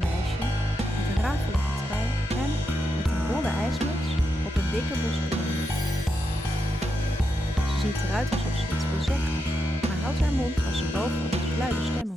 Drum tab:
CC |x-------|--------|x-------|--------|
RD |-xxxxxxx|xxxxxxxx|-xxxxxxx|xxxxxxxx|
SD |--o---o-|--o---o-|--o---o-|--o---o-|
BD |o--oo---|o--oo---|o--oo---|o--oo---|